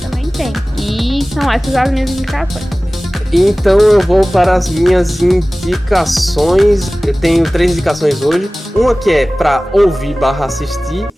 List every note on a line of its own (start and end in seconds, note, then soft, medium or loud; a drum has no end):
0.02 0.09 F1 loud
0.02 0.12 C4 medium
0.02 closed hi-hat medium
0.02 tambourine soft
0.13 0.23 D#3 medium
0.13 kick loud
0.13 closed hi-hat medium
0.13 tambourine soft
0.23 0.30 C#2 medium
0.23 0.31 G#3 medium
0.23 tambourine soft
0.34 0.41 C#2 loud
0.34 0.44 D#3 loud
0.34 open hi-hat loud
0.34 tambourine medium
0.45 0.52 C#2 medium
0.45 0.52 C#4 loud
0.45 closed hi-hat medium
0.45 tambourine soft
0.56 0.63 D#3 medium
0.56 kick loud
0.56 clap loud
0.56 closed hi-hat medium
0.56 tambourine soft
0.67 0.74 C#2 medium
0.67 0.77 G#3 medium
0.67 tambourine soft
0.77 0.84 C#2 loud
0.77 0.88 D#3 medium
0.77 open hi-hat loud
0.77 tambourine medium
0.88 0.95 C#2 medium
0.88 0.95 G#3 medium
0.88 closed hi-hat medium
0.88 mid tom medium
0.88 tambourine soft
0.99 1.09 D#3 loud
0.99 kick loud
0.99 closed hi-hat medium
0.99 tambourine soft
1.10 1.17 G#1 medium
1.10 1.17 C#4 medium
1.21 1.28 C#2 medium
1.21 1.28 D#3 medium
1.21 open hi-hat loud
1.21 tambourine medium
1.31 1.38 C#2 loud
1.31 1.42 G#3 medium
1.31 closed hi-hat medium
1.31 tambourine soft
1.42 1.52 D#3 medium
1.42 kick loud
1.42 clap loud
1.42 closed hi-hat medium
1.42 tambourine soft
1.53 1.60 C#2 medium
1.53 1.60 G#3 medium
1.53 tambourine soft
1.64 1.71 C#2 loud
1.64 1.74 D#3 loud
1.64 open hi-hat loud
1.64 tambourine medium
1.75 1.81 C#2 medium
1.75 1.82 C#4 loud
1.75 closed hi-hat medium
1.75 tambourine soft
1.85 1.92 F3 medium
1.85 kick loud
1.85 closed hi-hat medium
1.85 tambourine soft
1.96 2.03 F1 medium
1.96 2.06 C4 medium
1.96 tambourine soft
2.07 2.14 F1 loud
2.07 2.17 F3 medium
2.07 open hi-hat loud
2.07 tambourine medium
2.18 2.25 F1 medium
2.18 2.25 C4 medium
2.18 closed hi-hat medium
2.18 tambourine soft
2.28 2.39 F3 loud
2.28 kick loud
2.28 clap loud
2.28 closed hi-hat medium
2.28 tambourine soft
2.39 2.46 F1 medium
2.39 2.46 F4 loud
2.50 2.57 F1 loud
2.50 2.57 F3 medium
2.50 open hi-hat loud
2.50 tambourine medium
2.61 2.68 F1 medium
2.61 2.71 C4 medium
2.61 closed hi-hat medium
2.61 tambourine soft
2.72 2.82 F3 medium
2.72 kick loud
2.72 closed hi-hat medium
2.72 tambourine soft
2.82 2.89 F2 medium
2.82 2.89 C4 medium
2.93 3.00 F1 loud
2.93 3.03 F3 loud
2.93 open hi-hat loud
2.93 tambourine medium
3.04 3.11 F1 medium
3.04 3.11 F4 loud
3.04 closed hi-hat medium
3.04 tambourine soft
3.15 3.22 F3 medium
3.15 kick loud
3.15 clap loud
3.15 closed hi-hat medium
3.15 tambourine soft
3.25 3.32 F1 medium
3.25 3.36 C4 medium
3.25 tambourine soft
3.36 3.43 F1 loud
3.36 3.47 F3 medium
3.36 open hi-hat loud
3.36 mid tom medium
3.36 tambourine medium
3.47 3.54 F1 loud
3.47 3.54 C4 medium
3.47 closed hi-hat medium
3.47 tambourine soft
3.58 3.68 F3 loud
3.58 kick loud
3.58 closed hi-hat medium
3.58 tambourine soft
3.69 3.76 A#1 medium
3.69 3.76 F4 loud
3.69 tambourine soft
3.79 3.86 A#1 loud
3.79 3.87 F3 medium
3.79 open hi-hat loud
3.79 tambourine medium
3.90 3.97 A#1 medium
3.90 4.00 C#4 medium
3.90 closed hi-hat medium
3.90 tambourine soft
4.01 4.11 F3 medium
4.01 kick loud
4.01 clap loud
4.01 closed hi-hat medium
4.01 tambourine soft
4.12 4.19 A#1 medium
4.12 4.19 C#4 medium
4.23 4.30 A#1 loud
4.23 4.33 F3 loud
4.23 open hi-hat loud
4.23 tambourine medium
4.33 4.40 A#1 medium
4.33 4.41 F4 loud
4.33 closed hi-hat medium
4.33 mid tom medium
4.33 tambourine soft
4.44 4.51 F3 medium
4.44 kick loud
4.44 closed hi-hat medium
4.44 tambourine soft
4.55 4.62 A#2 medium
4.55 4.65 C#4 medium
4.66 4.73 A#1 loud
4.66 4.76 F3 medium
4.66 open hi-hat loud
4.66 tambourine medium
4.77 4.84 A#1 loud
4.77 4.84 C#4 medium
4.77 closed hi-hat medium
4.77 tambourine soft
4.87 4.98 F3 loud
4.87 kick loud
4.87 clap loud
4.87 closed hi-hat medium
4.87 tambourine soft
4.98 5.05 A#1 medium
4.98 5.05 F4 loud
4.98 tambourine soft
5.09 5.16 A#1 loud
5.09 5.16 F3 medium
5.09 open hi-hat loud
5.09 tambourine medium
5.20 5.27 A#1 medium
5.20 5.30 C#4 medium
5.20 closed hi-hat medium
5.20 tambourine soft
5.30 5.41 F3 medium
5.30 kick loud
5.30 closed hi-hat medium
5.30 tambourine soft
5.41 5.48 F1 medium
5.41 5.48 C4 medium
5.41 tambourine soft
5.52 5.59 F1 loud
5.52 5.62 F3 medium
5.52 open hi-hat loud
5.52 tambourine medium
5.63 5.70 F1 medium
5.63 5.70 F4 loud
5.63 closed hi-hat medium
5.63 tambourine soft
5.74 5.81 F3 medium
5.74 kick loud
5.74 clap loud
5.74 closed hi-hat medium
5.74 tambourine soft
5.84 5.91 F1 medium
5.84 5.95 C4 medium
5.95 6.02 F1 loud
5.95 6.06 F3 medium
5.95 open hi-hat medium
5.95 tambourine medium
6.06 6.13 F1 medium
6.06 6.13 C4 medium
6.06 closed hi-hat medium
6.06 tambourine soft
6.17 6.27 F3 loud
6.17 kick loud
6.17 closed hi-hat medium
6.17 tambourine soft
6.28 6.35 F2 medium
6.28 6.35 F4 loud
6.38 6.45 F1 loud
6.38 6.46 F3 medium
6.38 open hi-hat loud
6.38 tambourine medium
6.49 6.56 F1 medium
6.49 6.60 C4 medium
6.49 closed hi-hat medium
6.49 tambourine soft
6.60 6.70 F3 medium
6.60 kick loud
6.60 clap loud
6.60 closed hi-hat medium
6.60 tambourine soft
6.71 6.78 F1 medium
6.71 6.78 C4 medium
6.71 tambourine soft
6.81 6.89 F1 loud
6.81 6.92 F3 loud
6.81 open hi-hat loud
6.81 mid tom medium
6.81 tambourine medium
6.92 6.99 F1 medium
6.92 7.00 F4 loud
6.92 closed hi-hat medium
6.92 tambourine soft
7.03 7.10 D#3 medium
7.03 kick loud
7.03 closed hi-hat medium
7.03 tambourine soft
7.14 7.21 C#2 medium
7.14 7.24 G#3 medium
7.14 tambourine soft
7.25 7.32 C#2 loud
7.25 7.35 D#3 medium
7.25 open hi-hat loud
7.25 tambourine medium
7.35 7.42 C#2 medium
7.35 7.43 G#3 medium
7.35 closed hi-hat medium
7.35 mid tom medium
7.35 tambourine soft
7.46 7.57 D#3 loud
7.46 kick loud
7.46 clap loud
7.46 closed hi-hat medium
7.46 tambourine soft
7.57 7.64 C#2 medium
7.57 7.64 C#4 loud
7.57 clap soft
7.57 tambourine soft
7.68 7.75 C#2 loud
7.68 7.75 D#3 medium
7.68 open hi-hat loud
7.68 tambourine medium
7.79 7.86 C#2 medium
7.79 7.89 G#3 medium
7.79 closed hi-hat medium
7.79 mid tom medium
7.79 tambourine soft
7.89 8.00 D#3 medium
7.89 closed hi-hat medium
7.89 tambourine soft
8.00 8.07 G#3 medium
8.00 tambourine soft
8.11 8.21 D#3 loud
8.11 open hi-hat loud
8.11 mid tom medium
8.11 tambourine medium
8.22 8.29 C#4 loud
8.22 closed hi-hat medium
8.22 tambourine soft
8.33 8.40 D#3 medium
8.33 clap loud
8.33 closed hi-hat medium
8.33 tambourine soft
8.43 8.54 G#3 medium
8.43 tambourine soft
8.54 8.65 D#3 medium
8.54 open hi-hat loud
8.54 tambourine medium
8.65 8.72 G#3 medium
8.65 closed hi-hat medium
8.65 tambourine soft
8.76 10.46 F1 medium
8.76 10.47 G#3 medium
8.76 10.47 C4 medium
8.76 11.10 F4 medium
8.76 8.89 C5 medium
8.76 10.47 C5 medium
8.76 11.10 F5 medium
8.76 impact medium
8.97 9.17 C5 medium
9.30 9.43 C5 medium
9.51 9.71 C5 medium
9.84 10.04 D#5 medium
10.16 10.36 C5 loud
10.48 11.10 A#1 medium
10.48 11.10 A#3 medium
10.48 11.10 C#4 medium
10.48 10.62 C#5 medium
10.48 11.10 C#5 medium
10.70 10.90 C#5 medium
11.02 11.10 C#5 medium